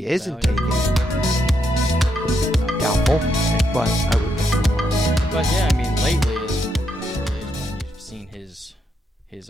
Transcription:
0.43 fingered electric bass B1, tine electric piano E3 A3 B3 F#4, clean electric guitar B3, string section B4 A5 B5, soft synth lead B4, kick, closed hi-hat
0.58 high woodblock
0.70 clean electric guitar B4, soft synth lead D#5, open hi-hat
0.83 fingered electric bass F#1, tine electric piano E3 A3 B3 F#4, clean electric guitar D#4, closed hi-hat
0.96 clean electric guitar B3, kick, clap, closed hi-hat
1.10 fingered electric bass F#1, clean electric guitar C#4, closed hi-hat
1.23 fingered electric bass B1, clean electric guitar F#3, soft synth lead E5, open hi-hat
1.36 closed hi-hat
1.49 fingered electric bass B1, kick, closed hi-hat
1.63 closed hi-hat
1.76 clean electric guitar B3, open hi-hat
1.89 fingered electric bass E2, closed hi-hat
2.01 clean electric guitar B3, soft synth lead A4, kick, clap, closed hi-hat
2.16 high woodblock
2.28 fingered electric bass F#1, tine electric piano E3 A3 B3 F#4, clean electric guitar B3, open hi-hat
2.41 tine electric piano E3 A3 C#4 G#4, clean electric guitar D#4, closed hi-hat
2.54 clean electric guitar A3, string section A3 G#5 C#6, soft synth lead B4, kick, closed hi-hat
2.69 high woodblock
2.80 clean electric guitar A4, soft synth lead D#5, open hi-hat
2.93 fingered electric bass A1, tine electric piano E3 A3 C#4 A4, clean electric guitar C#4, closed hi-hat
3.06 clean electric guitar A3, kick, clap, closed hi-hat
3.21 fingered electric bass E1, clean electric guitar B3, closed hi-hat
3.33 fingered electric bass A1, clean electric guitar E3, soft synth lead E5, open hi-hat
3.47 closed hi-hat
3.59 kick, closed hi-hat
3.74 closed hi-hat
3.86 fingered electric bass A1, clean electric guitar A3, open hi-hat
3.99 fingered electric bass E1, closed hi-hat
4.12 clean electric guitar A3, soft synth lead G#4, kick, clap, closed hi-hat
4.38 fingered electric bass G#1, clean electric guitar G#3, string section G#4 F#5 B5, open hi-hat
4.52 tine electric piano F#3 B3 D#4 G#4, clean electric guitar B3, closed hi-hat, high woodblock
4.64 fingered electric bass G#1, clean electric guitar G#3, soft synth lead B4, kick, closed hi-hat
4.79 high woodblock
4.91 clean electric guitar G#4, soft synth lead D#5, open hi-hat
5.05 fingered electric bass D#2, tine electric piano F#3 B3 D#4 G#4, clean electric guitar B3, closed hi-hat
5.17 clean electric guitar G#3, kick, clap, closed hi-hat
5.31 fingered electric bass D#2, clean electric guitar G#3, closed hi-hat
5.37 soft synth lead G#5
5.44 fingered electric bass G#1, clean electric guitar D#3, soft synth lead F#5, open hi-hat
5.58 closed hi-hat
5.70 fingered electric bass G#1, kick, closed hi-hat
5.84 closed hi-hat
5.96 clean electric guitar G#3, open hi-hat
6.10 fingered electric bass C#2, closed hi-hat
6.22 clean electric guitar G#3, soft synth lead A4, kick, clap, closed hi-hat
6.36 high woodblock
6.48 fingered electric bass F#1, clean electric guitar F#3, tine electric piano F#3 C#4 E4 A4, string section A5 E6, open hi-hat
6.62 tine electric piano F#3 C#4 E4 A4, clean electric guitar A3, closed hi-hat
6.75 clean electric guitar F#3, soft synth lead B4, kick, closed hi-hat
6.88 high woodblock
7.01 clean electric guitar F#4, soft synth lead C#5, open hi-hat
7.15 fingered electric bass C#2, tine electric piano F#3 C#4 E4 B4, clean electric guitar A3, closed hi-hat
7.27 clean electric guitar F#3, kick, clap, closed hi-hat
7.41 fingered electric bass C#2, clean electric guitar G#3, closed hi-hat
7.54 fingered electric bass F#1, clean electric guitar C#3, open hi-hat
7.68 closed hi-hat
7.80 soft synth lead B4, kick, closed hi-hat
7.94 closed hi-hat
8.07 fingered electric bass F#1, tine electric piano F#3 C#4 E4 B4, clean electric guitar F#3, soft synth lead A4, open hi-hat
8.20 fingered electric bass C#2, tine electric piano F#3 C#4 E4 B4, closed hi-hat
8.32 clean electric guitar A3, kick, clap, closed hi-hat
8.46 closed hi-hat
8.59 fingered electric bass A1, tine electric piano F#3 C#4 E4 A4, clean electric guitar F#3, open hi-hat
8.72 clean electric guitar G#3, closed hi-hat, high woodblock

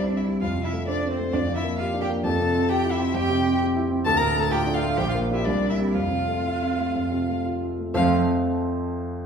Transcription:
Already playing: grand piano C2 G2 G3 C4 C5, cello D4
0.10 grand piano C4
0.17 cello E4, violin E5
0.26 grand piano G3
0.41 grand piano F2, cello F4, violin F5
0.58 grand piano C3
0.64 cello E4, violin E5
0.73 grand piano A3
0.87 cello D4, grand piano C5, violin D5
1.03 grand piano C4
1.10 cello C4, violin C5
1.18 grand piano A3
1.33 grand piano F2, cello D4, violin D5
1.48 grand piano F3
1.56 cello E4, violin E5
1.63 grand piano A#3
1.78 cello F4, grand piano G4, violin F5
1.94 grand piano D4
2.01 cello G4, violin G5
2.09 grand piano A#3
2.24 grand piano F2, cello A4, violin A5
2.39 grand piano C3
2.55 grand piano C4
2.69 grand piano G4, cello G4, violin G5
2.84 grand piano E4
2.91 cello E4, violin E5
2.99 grand piano C4
3.14 grand piano F2, cello G4, violin G5
3.30 grand piano C3
3.46 grand piano C4
3.61 grand piano G4
3.76 grand piano E4
3.91 grand piano C4
4.05 grand piano D2, cello A4, violin A5
4.17 cello A#4, violin A#5
4.21 grand piano A2
4.36 grand piano A3, cello A4, violin A5
4.51 grand piano F4, cello G4, violin G5
4.67 grand piano D4
4.74 cello F4, violin F5
4.82 grand piano A3
4.97 grand piano A#1, cello G4, violin G5
5.09 cello F4, violin F5
5.14 grand piano A#3
5.30 grand piano D4 G4, cello E4, violin E5
5.45 grand piano C2, cello D4, violin D5
5.62 grand piano A#3
5.70 cello E4, violin E5
5.78 grand piano C4 G4
5.94 grand piano F2, cello F4, violin F5
6.11 grand piano C3
6.28 grand piano A3
6.45 grand piano F4
6.62 grand piano C4
6.79 grand piano A3
6.95 grand piano F2
7.12 grand piano C3
7.29 grand piano A3
7.45 grand piano F4
7.62 grand piano C4
7.79 grand piano A3
7.94 grand piano F2 F3 A3 C4 F4 C5, cello F3, violin F5

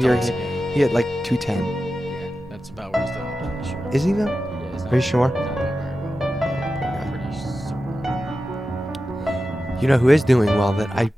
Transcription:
Already playing: grand piano E1 E2 E3 B3 G4 E5 G5
0.08 grand piano F#1 F#2 F#4 C#5 F#5, violin A#4
1.55 grand piano C#3 F#3 A#3
2.94 grand piano B1 E5
3.18 grand piano B3
3.40 grand piano D3
3.62 grand piano F#2
3.85 grand piano B3
4.07 grand piano D3
4.26 grand piano F#2 D5
4.51 grand piano E2
4.73 grand piano F#2
4.92 grand piano E2 C#5
5.13 grand piano F#2 B4
5.35 grand piano D3 D5
5.57 grand piano F#1 C#5
5.81 grand piano C#4
6.02 grand piano E3
6.21 grand piano C#2 D5
6.41 grand piano C#4 E5
6.62 grand piano E3 G5
6.82 grand piano C#2 F#5
7.04 grand piano B1
7.24 grand piano C#2
7.44 grand piano B1
7.65 grand piano C#2
7.86 grand piano E3
8.04 grand piano B1 F#5
8.27 grand piano D4
8.48 grand piano F#3
8.68 grand piano F#2
8.88 grand piano D4
9.08 grand piano F#3
9.26 grand piano F#2 E5
9.49 grand piano E2
9.69 grand piano F#2
9.88 grand piano E2
10.09 grand piano F#2
10.29 grand piano F#3
10.47 grand piano G2 D5
10.71 grand piano D4
10.94 grand piano G3

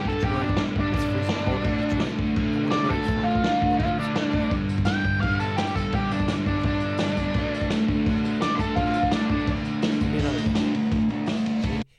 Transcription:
0.05 distorted electric guitar G2 D3 G3, lead electric guitar A4, kick
0.23 distorted electric guitar G2 D3 G3, lead electric guitar G4, kick, crash
0.42 lead electric guitar D4
0.49 kick
0.57 distorted electric guitar G2 D3 G3, snare, crash
0.76 distorted electric guitar G2 D3 G3, lead electric guitar D4, kick
0.94 distorted electric guitar G2 D3 G3, lead electric guitar D4, kick, crash
1.29 distorted electric guitar G2 D3 G3, snare, crash
1.47 distorted electric guitar G2 D3 G3, kick
1.64 distorted electric guitar D3 A3 D4, kick, crash
1.92 kick
2.00 distorted electric guitar D3 A3 D4, snare, crash
2.19 distorted electric guitar D3 A3 D4, kick
2.36 distorted electric guitar D3 A3 D4, kick, crash
2.71 distorted electric guitar D3 A3 D4, lead electric guitar D5, snare, crash
2.89 distorted electric guitar D3 A3 D4, lead electric guitar A4, kick
3.07 distorted electric guitar D3 A3 D4, kick, crash
3.24 lead electric guitar F4
3.35 kick
3.43 distorted electric guitar D3 A3 D4, snare, crash
3.60 distorted electric guitar D3 A3 D4, kick
3.78 distorted electric guitar D3 A3 D4, lead electric guitar F4, kick, crash
3.99 lead electric guitar D4
4.16 distorted electric guitar D3 A3 D4, snare, crash
4.33 distorted electric guitar D3 A3 D4, kick
4.51 distorted electric guitar G2 D3 G3, kick, tambourine, crash
4.69 tambourine
4.77 kick, tambourine
4.85 distorted electric guitar G2 D3, lead electric guitar G5, snare, tambourine, crash
4.90 distorted electric guitar G3
5.03 distorted electric guitar G2 D3 G3, kick, tambourine
5.21 distorted electric guitar G2 D3 G3, lead electric guitar F5, kick, tambourine, crash
5.31 tambourine
5.40 lead electric guitar A4, tambourine
5.49 tambourine
5.57 distorted electric guitar G2 D3, lead electric guitar G4, snare, tambourine, crash
5.62 distorted electric guitar G3
5.67 tambourine
5.75 distorted electric guitar G2 D3 G3, lead electric guitar A4, kick, tambourine
5.92 distorted electric guitar G2 D3 G3, lead electric guitar G4, kick, tambourine, crash
6.11 lead electric guitar D4, tambourine
6.20 kick, tambourine
6.28 distorted electric guitar G2 D3 G3, snare, tambourine, crash
6.39 tambourine
6.46 distorted electric guitar G2 D3 G3, lead electric guitar D4, kick, tambourine
6.63 distorted electric guitar G2 D3 G3, lead electric guitar D4, kick, tambourine, crash
6.73 tambourine
6.80 tambourine
6.90 tambourine
6.98 snare, tambourine, crash
7.02 distorted electric guitar G2 D3 G3
7.08 tambourine
7.17 distorted electric guitar G2, kick, tambourine
7.22 distorted electric guitar D3 G3
7.34 distorted electric guitar D3 A3, kick, tambourine, crash
7.39 distorted electric guitar D4
7.54 tambourine
7.61 kick
7.70 distorted electric guitar D3 A3 D4, snare, tambourine, crash
7.88 distorted electric guitar D3 A3 D4, kick, tambourine
8.06 distorted electric guitar D3 A3 D4, kick, tambourine, crash
8.16 tambourine
8.25 tambourine
8.35 tambourine
8.41 distorted electric guitar D3 A3 D4, lead electric guitar D5, snare, tambourine, crash
8.55 lead electric guitar A4, kick
8.59 distorted electric guitar D3 A3 D4, tambourine
8.75 lead electric guitar F4, kick, tambourine, crash
8.80 distorted electric guitar D3 A3 D4
8.86 tambourine
8.94 tambourine
9.03 kick, tambourine
9.11 distorted electric guitar D3, lead electric guitar D4, snare, tambourine, crash
9.15 distorted electric guitar A3 D4
9.23 tambourine
9.30 distorted electric guitar D3 A3, lead electric guitar D4, kick, tambourine
9.35 distorted electric guitar D4
9.39 tambourine
9.47 distorted electric guitar D3 A3, kick, tambourine, crash
9.51 distorted electric guitar D4
9.56 tambourine
9.65 tambourine
9.74 tambourine
9.82 distorted electric guitar D3 A3, snare, tambourine, crash
9.87 distorted electric guitar D4
9.92 tambourine
10.00 distorted electric guitar D3 A3 D4, kick, tambourine
10.10 tambourine
10.19 distorted electric guitar D3 A3 D4, kick, crash
10.29 tambourine
10.38 distorted electric guitar D3 A3, ride, tambourine
10.46 kick
10.55 distorted electric guitar D3 A3 D4, snare, ride, tambourine
10.65 tambourine
10.74 distorted electric guitar D3 A3, ride
10.82 tambourine
10.92 distorted electric guitar D3 A3, kick, ride
11.00 tambourine
11.09 distorted electric guitar D3 A3 D4, ride, tambourine
11.17 tambourine
11.26 distorted electric guitar D3 A3, snare, ride, tambourine
11.37 tambourine
11.46 distorted electric guitar D3 A3, ride
11.63 distorted electric guitar D3 A3 D4, kick, ride
11.73 tambourine

